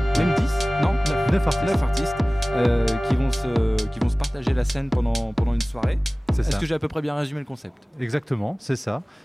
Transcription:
0.00 3.15 G2 medium
0.00 3.15 D3 medium
0.00 3.10 G4 medium
0.00 3.11 D5 medium
0.00 3.11 F5 medium
0.15 open hi-hat loud
0.38 kick loud
0.60 open hi-hat loud
0.83 kick loud
1.06 open hi-hat loud
1.29 kick loud
1.51 open hi-hat loud
1.74 kick loud
1.97 open hi-hat loud
2.20 kick loud
2.42 open hi-hat medium
2.65 kick loud
2.88 open hi-hat loud
3.10 kick loud
3.33 open hi-hat medium
3.56 kick loud
3.79 open hi-hat loud
4.01 kick loud
4.24 open hi-hat medium
4.47 kick loud
4.70 open hi-hat medium
4.92 kick loud
5.15 open hi-hat medium
5.38 kick loud
5.60 open hi-hat loud
5.83 kick loud
6.06 open hi-hat loud
6.29 kick loud
6.51 open hi-hat loud

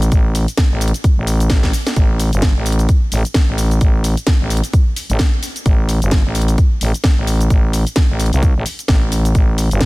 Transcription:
0.00 0.10 A1 loud
0.00 closed hi-hat medium
0.00 cabasa soft
0.12 0.46 A1 loud
0.12 kick loud
0.12 closed hi-hat medium
0.12 cabasa soft
0.35 open hi-hat loud
0.35 cabasa medium
0.48 closed hi-hat medium
0.48 cabasa soft
0.57 kick loud
0.57 snare loud
0.57 closed hi-hat medium
0.57 cabasa soft
0.71 0.92 A1 loud
0.81 open hi-hat loud
0.81 cabasa medium
0.88 closed hi-hat medium
0.94 closed hi-hat medium
0.94 cabasa soft
1.04 kick loud
1.04 closed hi-hat medium
1.04 cabasa soft
1.17 1.49 A1 loud
1.27 open hi-hat loud
1.27 cabasa medium
1.40 closed hi-hat medium
1.40 cabasa soft
1.50 1.72 A1 loud
1.50 kick loud
1.50 snare loud
1.50 closed hi-hat medium
1.50 cabasa soft
1.63 kick medium
1.63 snare medium
1.73 open hi-hat loud
1.73 cabasa medium
1.87 snare loud
1.87 closed hi-hat medium
1.87 cabasa soft
1.96 2.31 A1 loud
1.96 kick loud
1.96 closed hi-hat medium
1.96 cabasa soft
2.20 open hi-hat loud
2.20 cabasa medium
2.33 2.54 G1 loud
2.33 closed hi-hat medium
2.33 cabasa soft
2.42 kick loud
2.42 snare loud
2.42 closed hi-hat medium
2.42 cabasa soft
2.56 2.87 A1 loud
2.66 open hi-hat loud
2.66 cabasa medium
2.72 closed hi-hat medium
2.79 closed hi-hat medium
2.79 cabasa soft
2.89 kick loud
2.89 closed hi-hat medium
2.89 cabasa soft
3.12 3.23 A1 loud
3.12 open hi-hat loud
3.12 cabasa medium
3.25 closed hi-hat medium
3.25 cabasa soft
3.34 kick loud
3.34 snare loud
3.34 closed hi-hat medium
3.34 cabasa soft
3.48 3.80 A1 loud
3.58 open hi-hat loud
3.58 cabasa medium
3.71 closed hi-hat medium
3.71 cabasa soft
3.81 4.15 A1 loud
3.81 kick loud
3.81 closed hi-hat medium
3.81 cabasa soft
4.04 open hi-hat loud
4.04 cabasa medium
4.17 closed hi-hat medium
4.17 cabasa soft
4.27 kick loud
4.27 snare loud
4.27 closed hi-hat medium
4.27 cabasa soft
4.40 4.61 A1 medium
4.50 open hi-hat loud
4.50 cabasa medium
4.57 closed hi-hat medium
4.64 closed hi-hat medium
4.64 cabasa soft
4.73 kick loud
4.73 closed hi-hat medium
4.73 cabasa soft
4.96 open hi-hat loud
4.96 cabasa medium
5.10 5.18 A1 loud
5.10 closed hi-hat medium
5.10 cabasa soft
5.19 kick loud
5.19 snare loud
5.19 closed hi-hat medium
5.19 cabasa soft
5.43 open hi-hat loud
5.43 cabasa medium
5.56 closed hi-hat medium
5.56 cabasa soft
5.66 6.00 A1 loud
5.66 kick loud
5.66 closed hi-hat medium
5.66 cabasa soft
5.89 open hi-hat loud
5.89 cabasa medium
6.02 6.23 G1 loud
6.02 closed hi-hat medium
6.02 cabasa soft
6.11 kick loud
6.11 snare loud
6.11 closed hi-hat medium
6.11 cabasa soft
6.25 6.56 A1 loud
6.35 open hi-hat loud
6.35 cabasa medium
6.42 closed hi-hat medium
6.48 closed hi-hat medium
6.48 cabasa soft
6.58 kick loud
6.58 closed hi-hat medium
6.58 cabasa soft
6.81 6.92 A1 loud
6.81 open hi-hat loud
6.81 cabasa medium
6.94 closed hi-hat medium
6.94 cabasa soft
7.04 kick loud
7.04 snare loud
7.04 closed hi-hat medium
7.04 cabasa soft
7.18 7.49 A1 loud
7.27 open hi-hat loud
7.27 cabasa medium
7.41 closed hi-hat medium
7.41 cabasa soft
7.50 7.85 A1 loud
7.50 kick loud
7.50 closed hi-hat medium
7.50 cabasa soft
7.73 open hi-hat loud
7.73 cabasa medium
7.87 closed hi-hat medium
7.87 cabasa soft
7.96 kick loud
7.96 snare loud
7.96 closed hi-hat medium
7.96 cabasa soft
8.10 8.31 A1 loud
8.20 open hi-hat loud
8.20 cabasa medium
8.26 closed hi-hat medium
8.33 8.54 C2 loud
8.33 closed hi-hat medium
8.33 cabasa soft
8.43 kick loud
8.43 closed hi-hat medium
8.43 cabasa soft
8.56 8.64 A1 loud
8.66 open hi-hat loud
8.66 cabasa medium
8.79 closed hi-hat medium
8.79 cabasa soft
8.88 9.33 A1 loud
8.88 kick loud
8.88 snare loud
8.88 closed hi-hat medium
8.88 cabasa soft
9.12 open hi-hat loud
9.12 cabasa medium
9.25 closed hi-hat medium
9.25 cabasa soft
9.35 9.69 A1 loud
9.35 kick loud
9.35 closed hi-hat medium
9.35 cabasa soft
9.58 open hi-hat loud
9.58 cabasa medium
9.71 9.85 G1 loud
9.71 closed hi-hat medium
9.71 cabasa soft
9.81 kick loud
9.81 snare loud
9.81 closed hi-hat medium
9.81 cabasa soft

